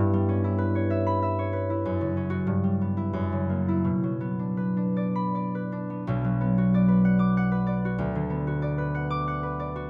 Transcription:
harp
Already playing: G2 G3 B3 E4 B4 E5 B5
0.13 G3
0.29 C#4
0.44 E4
0.58 B4
0.75 C#5
0.90 E5
1.07 B5
1.22 E5
1.39 C#5
1.53 B4
1.70 E4
1.85 F#2
2.01 C#3
2.17 C#4
2.30 F#4
2.47 G2
2.64 G3
2.81 B3
2.97 E4
3.13 F#2
3.32 C#3
3.49 A#3
3.68 E4
3.84 B2
4.03 F#3
4.21 B3
4.39 D4
4.57 B4
4.77 D4
4.97 D5
5.16 B5
5.35 D5
5.55 B4
5.72 D4
5.90 B3
6.07 B1 B2
6.24 F#3
6.41 B3
6.58 F#4
6.74 D5
6.88 B4
7.05 F#5
7.19 D6
7.37 F#5
7.52 B4
7.67 D5
7.85 F#4
7.98 D2
8.15 D3
8.30 B3
8.47 F#4
8.62 D5
8.78 B4
8.95 F#5
9.10 D6
9.28 F#5
9.43 B4
9.60 D5
9.76 F#4

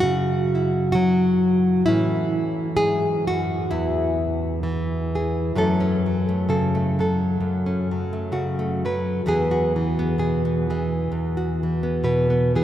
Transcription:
nylon-string guitar
Already playing: F#2 F#3 E4
0.00 C#3 F#4
0.55 E4
0.92 F#3 F#4
1.86 A2 E3 C#4 E4
2.77 G#2 G#4
3.27 F#2 F#4
3.71 E2 E4
4.63 E3
5.15 G#4
5.55 F#2 F#3 A3 C#4 A4
5.80 C#4
6.06 F#3
6.29 A3
6.49 C#3 A4
6.75 A3
6.99 F#3 A4
7.40 F#2
7.66 C#4
7.91 F#3
8.13 A3
8.32 C#3 F#4
8.59 A3
8.85 F#3 B4
9.26 E2 E3 B3 F#4 G#4
9.51 F#4
9.76 E3
9.99 B3
10.18 B2 G#4
10.45 B3
10.70 E3 G#4
11.12 E2
11.37 F#4
11.63 E3
11.83 B3
12.04 B2 B4
12.30 B3
12.55 E3 G#4

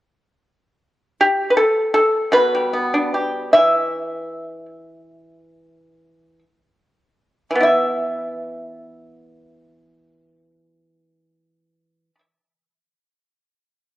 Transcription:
pipa
1.21 G4
1.51 B4
1.57 A4
1.94 A4
2.32 B2 B4
2.55 G3
2.73 B3
2.94 D4
3.14 G4
3.53 E3 E5
7.50 E3
7.55 B3
7.60 E4 E5

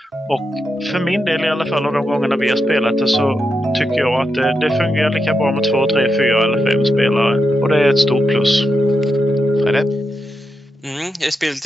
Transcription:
marimba
0.12 C#3 C#5 E5
0.26 G#3
0.38 G#3 D#4 F#5
0.52 C#4 E5
0.65 G#3 B4 D#5
0.77 G#3 D#4
0.89 C#3 A#4 C#5
1.02 G#3
1.14 G#3 F#4 D#5
1.27 C#4 E5
1.39 G#3 B4 D#5
1.53 G#3 F#4
1.65 C#3 A4 C#5
1.78 A3
1.90 A3 F#4 B4
2.02 C#4 A4
2.14 A3 G#4 B4
2.26 A3 F#4
2.39 A4 C#5
2.46 A4 C#5
2.51 C#4 A4 C#5
2.62 A3 F#4 A4 C#5
2.69 A4 C#5
2.76 A3 A4 C#5
2.83 A4 C#5
2.89 C#4 A4 C#5
2.97 A4 C#5
3.02 A3 F#4 A4
3.06 C#5
3.13 G#2 D#5 F#5
3.26 B3
3.39 B3 F#4 G#5
3.51 D#3 F#5
3.64 B3 C#5 E5
3.76 B3 F#4
3.89 B4 D#5
4.02 D#3
4.16 B3 F#4
4.29 B3
4.42 D#3 D#5 F#5
4.56 B3 F#4
4.70 A2 C#5 E5
4.84 G#3
4.98 G#3 E4 D#5
5.13 E3 C#5
5.28 G#3 C#5 E5
5.43 G#3 E4
5.56 A4 C#5
5.63 A4 C#5
5.69 E3 A4 C#5
5.76 A4 C#5
5.83 C#5
5.87 G#3 E4 A4 C#5
5.94 A4 C#5
6.00 A4 C#5
6.05 G#3 A4 C#5
6.15 A4 C#5
6.22 E3 A4 C#5
6.30 A4 C#5
6.37 G#3 E4 A4 C#5
6.44 C#5
6.53 C#3 G#3 E4 G#4 C#5
6.61 C#3 G#3 G#4 C#5
6.67 E4 G#4 C#5
6.73 C#3 G#3 E4 G#4 C#5
6.80 G#3 E4 G#4 C#5
6.84 C#3 E4
6.89 G#3 G#4 C#5
6.95 C#3 G#3 E4 G#4 C#5
7.04 C#3 G#3 E4 G#4 C#5
7.12 C#3 E4 G#4 C#5
7.16 G#3 E4 G#4 C#5
7.24 C#3 G#3 E4 G#4 C#5
7.31 C#3 G#3 E4 C#5
7.36 G#4 C#5
7.41 C#3 G#3 E4 G#4 C#5
7.49 C#3 G#3 E4 G#4 C#5
7.56 G#3 E4 G#4
7.61 C#3 E4 C#5
7.66 G#3 G#4 C#5
7.71 C#3 E4 G#4
7.75 G#3 C#5
7.79 C#3 E4 G#4
7.83 G#3 C#5
7.88 C#3 E4 G#4 C#5
7.94 G#3 E4 G#4 C#5
8.01 C#3 G#3 E4 G#4
8.06 E4 C#5
8.10 C#3 G#3 G#4 C#5
8.16 E4 G#4 C#5
8.20 C#3 G#3 E4
8.25 G#4 C#5
8.30 C#3 G#3 E4 G#4
8.35 G#3 E4 C#5
8.40 C#3 G#4 C#5
8.45 G#3 E4 G#4 C#5
8.51 C#3 E4
8.56 G#3 E4 G#4 C#5
8.61 C#3 G#4 C#5
8.65 C#3 G#3 E4
8.72 G#3 E4 G#4 C#5
8.78 C#3 E4 G#4 C#5
8.83 G#3 C#5
8.87 C#3 E4 G#4
8.92 G#3 G#4 C#5
8.97 C#3 E4 C#5
9.01 G#3 E4 G#4
9.06 C#3 G#4 C#5
9.11 G#3 E4 C#5
9.15 C#3 G#3 G#4
9.20 E4 G#4 C#5
9.27 C#3 G#3 E4 G#4 C#5
9.34 G#3 E4 G#4 C#5
9.39 C#3 E4 C#5
9.45 C#3 G#3 E4 G#4
9.50 G#3 C#5
9.55 C#3 E4 G#4 C#5
9.62 G#3 E4 G#4 C#5
9.68 C#3 E4 G#4
9.72 G#3 C#5

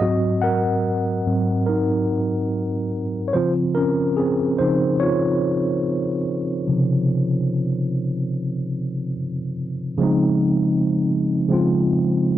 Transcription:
tine electric piano
0.00 G#2 F#3 C4 F#4 D#5
0.41 A#4 F#5
1.26 G#2 F#3 C4
1.66 D#4 A#4
3.28 C#5
3.33 C#3 F3 C4 F4 C5
3.75 C#4 A#4
4.17 C4 G#4
4.59 C#3 F3 C4 D#4 C5
5.00 F4 C#5
6.68 C3 C#3 F3
9.98 C#3 F3 G#3
10.02 C4 D#4
11.48 C#3 F3 G#3 C4
11.53 F4

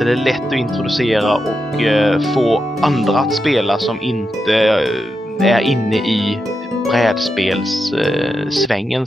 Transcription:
steel-string acoustic guitar
Already playing: G2 D3 B3 F#4
0.17 E4
0.42 D3
0.68 F#2 E4
0.95 E2
1.19 D2 D3 B3 D4 F#4
1.46 E4
1.72 D3 D4
2.24 F#4
2.50 D3
2.76 F#2 F#4
3.02 G2 G4
3.29 A2 A4
3.56 C#4
3.81 A3 A4
4.34 B4
4.60 A3
4.86 A4
5.39 G3 B3 E4 G4
5.66 A4
5.92 B3 B4
6.18 E4
6.46 B4
6.71 B3
6.85 C#5
6.99 E4
7.25 D5
7.51 G2 B4
8.03 D3 A4
8.56 G4

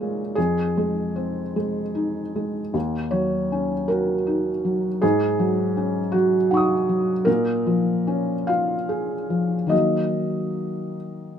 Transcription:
felt piano
Already playing: A#2 C#4 F4 G#4 A#4 C#5
0.00 G#3
0.35 F2 G#4
0.77 G#3
1.16 C4
1.56 G#3
1.95 D#4
2.36 G#3
2.74 D#2
3.11 F#3 C#5
3.52 C#4
3.88 F#4 A#4
4.27 D#4
4.65 F#3
5.02 G#2 G#4
5.39 F#3
5.77 C#4
6.12 F#3 F#4
6.51 D#4 F#5 C#6
6.57 D#6
6.89 F#3
7.25 A#2 A#4
7.67 F3
8.07 C#4
8.47 F4 F5
8.89 G#4
9.30 F3
9.67 D#3 F#3 A#3 F#4 D#5

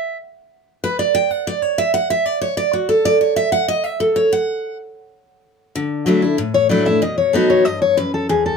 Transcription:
steel-string acoustic guitar
Already playing: E5
0.84 B4
0.99 D5
1.15 G5
1.31 F#5
1.47 D5
1.62 C#5
1.78 E5
1.94 F#5
2.10 E5
2.26 D5
2.41 C#5
2.57 D5
2.73 F#4
2.89 A4
3.05 D5
3.21 C#5
3.36 E5
3.52 F#5
3.68 D#5
3.84 E5
4.00 A4
4.16 C#5
4.33 F#5
5.75 D3
6.06 F#3 A3 D4 E4
6.22 D4 E4
6.38 A2
6.54 C#5
6.69 F#3 A3 D4 E4 D5
6.85 D4 E4 E5
7.02 D#5
7.18 C#5
7.33 F#3 B3 D#4 F#4 A4
7.50 C#5
7.65 G2 D#5
7.82 C#5
7.97 F#2 B4
8.14 A4
8.29 E2 G#4
8.46 A4

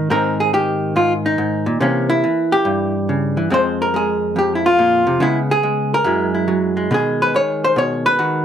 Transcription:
hollow-body jazz guitar
0.10 G#2 D#3 C4 D#4 A#4
0.40 G#4
0.53 D#3 G4
0.96 G#2 F4
1.26 D#4
1.38 G#2
1.66 A#2
1.80 C3 E3 A#3 C#4
2.10 E4
2.24 E3
2.52 G4
2.65 G2
3.09 C#3
3.37 E3
3.50 F2 G#3 C4 C5
3.82 A#4
3.94 G#3 G#4
4.36 F2 G4
4.55 E4
4.66 F4
4.79 A#2
5.07 C3
5.20 C#3 G#3 B3 E4
5.51 G#4
5.63 G#3
5.94 A#4
6.04 F#2 F#3 G#3 E4
6.34 E4
6.48 F#3
6.77 G#3
6.91 B2 D#3 G#3 G#4
7.22 B4
7.34 D#3 C#5
7.64 C5
7.76 B2 C#5
8.06 B4
8.19 D#3 F#4

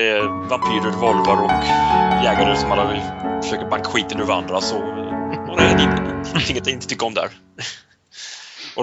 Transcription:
grand piano
0.20 F#2 C#6
0.62 F#3 F#4 A4 B5
1.06 F#3 F#4 A4 A5
1.27 G#5
1.49 D2 F#5
1.69 A5
1.90 F#3 F#4 A4 G#5
2.11 F#5
2.35 C#2 G#3 C#4 B4 F5
2.57 G#5
2.79 F#2 F#5
3.23 A3 C#4 A4
3.71 A3 C#4 A4
4.15 F#2
4.61 A3 C#4 A4
5.10 A3 C#4 A4
5.58 F#1 C#2 F#3 A3 C#4 F#4

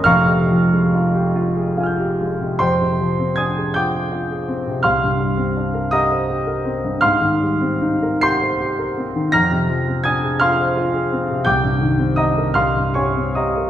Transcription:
grand piano
0.04 F1 F2 F5 A#5 C#6 F6
0.28 C3
0.51 F3
0.73 G#3
0.94 F4
1.15 G4
1.36 F4
1.56 G#4
1.77 F4 F5 G#5
1.83 F6 G6
1.99 G4
2.21 G#3
2.40 C3
2.59 F2 C5 G5 C6
2.81 C3
3.00 F3
3.19 C4
3.36 D4 G#5 D#6 G#6
3.57 G#4
3.74 F4 G5 D6 G6
3.94 G#4
4.12 F4
4.30 G#4
4.48 C4
4.67 C3
4.83 C2 F5 C6 F6
5.03 G2
5.19 G3
5.37 C4
5.56 D4
5.74 A#4
5.91 G4 D#5 A#5 D#6
6.12 C5
6.30 G4
6.47 A#4
6.65 C4
6.84 G2
7.01 G#2 F5 C6 F6
7.20 D#3
7.40 G3
7.61 C4
7.81 D#4
8.02 A#4
8.21 G4 C6 G6 C7
8.41 C5
8.60 G4
8.79 A#4
8.97 C4
9.15 D#3
9.32 F2 A#5 F6 A#6
9.52 C3
9.69 F3
9.88 C4
10.04 D4 G#5 D#6 G#6
10.23 G#4
10.40 F4 F5 C6 F6
10.60 C5
10.77 F4
10.94 G#4
11.12 C4
11.30 C3
11.45 C2 G5 D6 G6
11.64 G2
11.81 D#3
11.98 C4
12.16 D4 D#5 A#5 D#6
12.37 A#4
12.54 C2 F5 C6 F6
12.77 G2
12.94 C3 C#5 G#5 C#6
13.16 C4
13.35 G4 D#5 A#5 D#6
13.57 A#4

